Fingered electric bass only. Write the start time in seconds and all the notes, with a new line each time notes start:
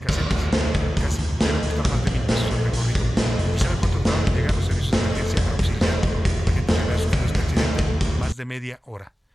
0.08 D2
0.30 D2
0.52 D2
0.75 D2
0.97 D2
1.19 D2
1.41 D2
1.63 D2
1.85 A#1
2.07 A#1
2.29 A#1
2.51 A#1
2.73 A#1
2.95 A#1
3.17 A#1
3.39 F1
3.83 F1
4.05 F1
4.27 F1
4.49 F1
4.71 F1
4.93 F1
5.15 F1
5.37 E1
5.59 E1
5.81 E1
6.03 E1
6.25 E1
6.47 E1
6.68 E1
6.90 E1
7.13 D2
7.35 D2
7.56 D2
7.79 D2
8.01 D2
8.23 D2